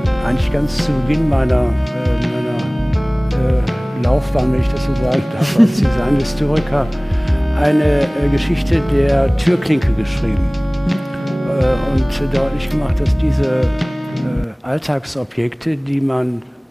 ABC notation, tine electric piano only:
X:1
M:4/4
L:1/16
Q:"Swing 16ths" 1/4=83
K:Dlyd
V:1 name="Tine electric piano"
z16 | z16 | z12 =g2 _e2 | z16 |
z16 |]
V:2 name="Tine electric piano" clef=bass
[D,=F,A,=C=F]6 z2 [=C,_E,=G,_B,_E]4- [C,E,G,B,E] z [C,E,G,B,C]2 | [=C,E,=G,A,E]6 z2 [^C,E,F,A,E]4- [C,E,F,A,E] z [C,E,F,A,F]2 | [D,=F,A,=C=F]6 z2 [_E,=G,_B,C=G]4- [E,G,B,CG] z [E,G,B,CD]2 | [=C,E,=G,A,E]6 z2 [^C,E,F,A,E]4- [C,E,F,A,E] z [C,E,F,A,F]2 |
[D,=F,A,=C=F]6 z2 [=C,_E,=G,_B,_E]4- [C,E,G,B,E] z [C,E,G,B,C]2 |]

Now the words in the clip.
eigentlich ganz zu Beginn meiner, äh, meiner äh, Laufbahn, wenn ich das so sagen darf, als Designhistoriker, eine äh, Geschichte der Türklinke geschrieben hm. und deutlich gemacht, dass diese Alltagsobjekte, die man